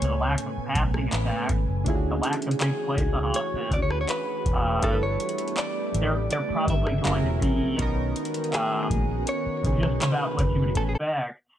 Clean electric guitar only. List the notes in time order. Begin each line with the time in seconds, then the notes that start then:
Already playing: C#5
2.62 G#4
3.36 C#5
3.74 D5
3.82 C#5
3.92 B4
4.01 C#5
4.10 B4
4.84 A4
5.03 C#5
5.58 D5
6.33 D5
6.70 E5
8.55 G#4
9.29 C#5
10.03 B4
10.77 A4
10.89 G#4
10.95 A4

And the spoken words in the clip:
for the lack of passing attack, the lack of big plays on offense. Uh, they're they're probably going to be um, just about what you would expect.